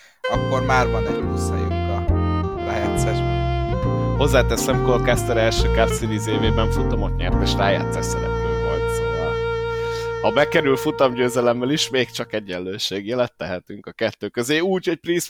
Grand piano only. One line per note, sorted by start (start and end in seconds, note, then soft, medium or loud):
0.35 0.61 D3 soft
0.35 0.62 A#3 soft
0.35 0.62 C4 soft
0.35 0.62 G4 soft
1.07 1.63 D3 medium
1.07 1.63 A#3 medium
1.07 1.63 C4 medium
1.07 1.63 F4 medium
2.09 2.36 F3 medium
2.09 2.36 A3 soft
2.09 2.36 D#4 soft
2.09 2.36 G4 medium
2.83 3.38 F3 medium
2.83 3.38 A3 medium
2.83 3.38 D#4 medium
2.83 3.38 G4 medium
3.85 4.11 D3 medium
3.85 4.11 A#3 soft
3.85 4.11 C4 medium
3.85 4.11 G4 medium
4.56 5.11 D3 medium
4.56 5.12 A#3 medium
4.56 5.12 C4 medium
4.56 5.12 G4 medium
6.32 6.45 D3 medium
6.32 6.44 A#3 medium
6.32 6.45 C4 medium
6.32 6.45 G4 medium
6.75 6.88 D3 medium
6.75 6.88 A#3 medium
6.75 6.89 C4 medium
6.75 6.88 G4 medium
7.28 12.26 A#2 medium
7.28 12.28 A#3 medium
7.34 12.31 C4 medium
7.34 12.35 D4 medium
7.40 12.37 G4 medium